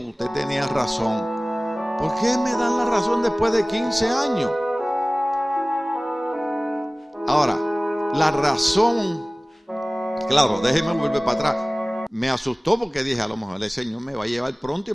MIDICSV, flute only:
0, 0, Header, 1, 2, 480
1, 0, Start_track
1, 0, Key_signature, 3, "major"
1, 0, Tempo, 800000
1, 119, Time_signature, 3, 2, 24, 8
1, 598, Tempo, 761421
1, 3958, Tempo, 814111
1, 4438, Tempo, 849858
1, 5878, Tempo, 791557
1, 7319, End_track
2, 0, Start_track
2, 0, Title_t, "Flute"
2, 0, Program_c, 0, 73
2, 121, Note_on_c, 0, 81, 33
2, 1054, Note_off_c, 0, 81, 0
2, 1078, Note_on_c, 0, 81, 40
2, 1570, Note_on_c, 0, 83, 44
2, 1579, Note_off_c, 0, 81, 0
2, 2044, Note_on_c, 0, 80, 46
2, 2054, Note_off_c, 0, 83, 0
2, 2519, Note_on_c, 0, 76, 43
2, 2529, Note_off_c, 0, 80, 0
2, 2993, Note_off_c, 0, 76, 0
2, 2998, Note_on_c, 0, 78, 45
2, 3232, Note_on_c, 0, 80, 41
2, 3241, Note_off_c, 0, 78, 0
2, 3477, Note_on_c, 0, 81, 42
2, 3487, Note_off_c, 0, 80, 0
2, 3963, Note_on_c, 0, 78, 35
2, 3972, Note_off_c, 0, 81, 0
2, 4269, Note_off_c, 0, 78, 0
2, 4439, Note_on_c, 0, 80, 33
2, 5669, Note_off_c, 0, 80, 0
2, 5880, Note_on_c, 0, 76, 35
2, 7319, Note_off_c, 0, 76, 0
2, 7319, End_track
0, 0, End_of_file